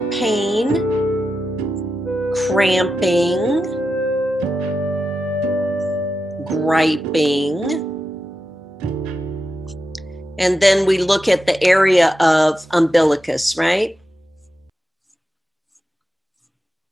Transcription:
0.00 0.65 B1 soft
0.00 0.65 F#2 soft
0.00 0.78 B2 medium
0.00 0.23 B3 soft
0.00 0.70 B3 medium
0.00 0.70 D4 medium
0.00 0.46 D4 soft
0.00 0.71 F#4 medium
0.00 0.78 F#4 soft
0.00 0.71 B4 medium
0.24 0.78 B3 soft
0.47 1.28 D4 soft
0.70 4.38 C2 soft
0.70 4.38 G2 soft
0.70 1.55 C4 medium
0.70 1.55 D4 medium
0.70 1.55 E4 medium
0.70 1.55 G4 medium
0.70 1.55 A4 loud
1.58 2.45 C4 soft
1.58 2.46 D4 soft
1.58 2.46 E4 soft
1.58 2.46 G4 medium
2.05 2.52 B4 medium
2.51 2.95 C4 soft
2.51 2.95 D4 soft
2.51 2.95 E4 soft
2.51 2.95 G4 medium
2.51 3.44 C5 medium
2.97 3.42 C4 soft
2.97 3.42 D4 soft
2.97 3.42 E4 soft
2.97 3.43 G4 medium
3.45 4.37 C4 soft
3.45 4.37 D4 soft
3.45 4.37 E4 soft
3.45 4.37 G4 medium
3.45 4.44 C5 medium
4.42 8.79 G2 soft
4.42 8.79 D3 soft
4.42 5.38 B3 medium
4.42 5.38 D4 medium
4.42 5.38 G4 medium
4.42 5.38 A4 medium
4.42 7.63 D5 loud
5.43 6.44 B3 soft
5.43 6.44 D4 soft
5.43 6.44 G4 soft
5.43 6.44 B4 soft
6.49 7.02 B3 medium
6.49 7.02 D4 soft
6.49 7.02 G4 medium
6.49 7.02 A4 medium
7.04 7.59 B3 soft
7.04 7.59 D4 soft
7.04 7.59 G4 soft
7.04 7.59 A4 medium
7.62 8.77 B3 medium
7.62 8.77 D4 soft
7.62 8.77 G4 soft
7.62 8.77 A4 medium
8.82 12.99 D2 soft
8.82 12.98 D4 soft
8.82 12.99 E4 soft
8.82 13.00 F#4 soft
8.82 13.01 A4 soft

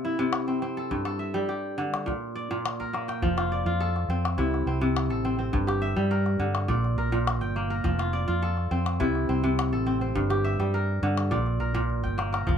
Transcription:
0.00 0.18 C3 medium
0.00 0.23 A#3 medium
0.00 0.47 C4 medium
0.00 0.11 F4 medium
0.00 0.15 G4 medium
0.05 1.61 E4 medium
0.19 0.96 C3 medium
0.33 calabash click medium
0.48 0.62 C4 medium
0.62 2.42 C4 medium
0.62 calabash click soft
0.77 1.05 A4 medium
0.91 2.11 G2 medium
0.91 calabash thump medium
0.91 calabash click soft
1.05 2.12 A4 medium
1.05 calabash click soft
1.19 2.23 E5 medium
1.34 1.83 G3 medium
1.49 2.90 G4 medium
1.78 2.11 D3 medium
1.78 calabash click soft
1.94 calabash click soft
2.06 2.49 A#2 medium
2.06 calabash thump medium
2.35 3.46 D5 medium
2.51 3.27 A#2 medium
2.51 calabash click soft
2.66 calabash click medium
2.80 3.86 A#4 medium
2.80 calabash thump soft
2.93 3.86 A#3 medium
2.93 calabash click soft
3.08 4.01 G5 medium
3.08 calabash click soft
3.22 3.62 F1 medium
3.22 4.43 F3 medium
3.22 calabash thump medium
3.22 calabash click soft
3.37 3.66 F4 medium
3.37 calabash click soft
3.52 4.63 D5 medium
3.66 4.05 F2 medium
3.66 4.44 F4 medium
3.80 5.10 A4 medium
3.80 calabash click soft
3.96 calabash click soft
4.08 4.35 F2 medium
4.08 4.67 C4 medium
4.25 calabash click soft
4.37 4.64 C2 loud
4.37 4.80 C3 medium
4.37 5.95 E4 medium
4.37 calabash thump medium
4.37 calabash click soft
4.54 calabash click soft
4.66 5.10 C2 medium
4.66 5.24 C4 medium
4.81 5.58 C3 medium
4.97 calabash click medium
5.10 5.49 A1 medium
5.10 6.17 A4 medium
5.25 5.38 C4 medium
5.39 7.19 C4 medium
5.53 5.93 G1 medium
5.53 6.74 G2 medium
5.53 calabash thump medium
5.53 calabash click soft
5.67 7.08 G4 medium
5.67 calabash click soft
5.82 6.85 E5 medium
5.96 6.36 G2 medium
5.96 6.45 G3 medium
6.11 6.97 A#4 medium
6.11 calabash click soft
6.26 calabash click soft
6.40 6.66 G2 medium
6.40 6.74 D3 medium
6.55 calabash click soft
6.68 6.95 A#1 loud
6.68 7.11 A#2 medium
6.68 7.79 D5 medium
6.68 calabash thump medium
6.68 calabash click soft
6.84 calabash click soft
6.97 7.41 A#1 medium
6.97 7.70 A#4 medium
7.12 7.90 A#2 medium
7.27 calabash click medium
7.41 7.81 G1 medium
7.41 8.34 G5 medium
7.56 8.48 A#3 medium
7.56 calabash click soft
7.70 8.48 A#4 medium
7.84 8.24 F1 medium
7.84 9.05 F3 medium
7.84 calabash thump medium
7.84 calabash click soft
7.99 8.27 F4 medium
7.99 calabash click medium
8.13 9.24 D5 medium
8.28 8.67 F2 medium
8.28 9.06 F4 medium
8.42 9.72 A4 medium
8.42 calabash click soft
8.57 calabash click soft
8.71 8.97 F2 medium
8.71 9.29 C4 medium
8.86 calabash click medium
9.00 9.26 C2 loud
9.00 9.42 C3 medium
9.00 10.56 E4 medium
9.00 calabash thump medium
9.00 calabash click soft
9.15 calabash click soft
9.29 9.73 C2 medium
9.29 9.86 C4 medium
9.44 10.21 C3 medium
9.59 calabash click medium
9.73 10.12 A1 medium
9.73 10.80 A4 medium
9.86 10.01 C4 medium
9.86 calabash click soft
10.01 11.81 C4 medium
10.15 10.55 G1 medium
10.15 11.37 G2 medium
10.15 calabash thump medium
10.30 11.71 G4 medium
10.30 calabash click soft
10.44 11.48 E5 medium
10.44 calabash click soft
10.59 10.99 G2 medium
10.59 11.08 G3 medium
10.59 calabash click soft
10.74 11.60 A#4 medium
11.02 11.29 G2 medium
11.02 11.37 D3 medium
11.02 calabash click soft
11.18 calabash click medium
11.31 11.57 A#1 medium
11.31 11.73 A#2 medium
11.31 12.42 D5 medium
11.31 calabash thump medium
11.31 calabash click soft
11.46 calabash click soft
11.60 12.03 A#1 medium
11.60 12.32 A#4 medium
11.74 12.52 A#2 medium
11.74 calabash thump soft
11.90 calabash thump soft
12.03 12.43 G1 medium
12.03 12.57 G5 medium
12.03 calabash thump soft
12.18 12.57 A#3 medium
12.18 calabash click soft
12.32 12.57 A#4 medium
12.32 calabash click soft
12.47 12.57 F1 medium
12.47 12.57 F3 medium
12.47 calabash thump medium
12.47 calabash click soft

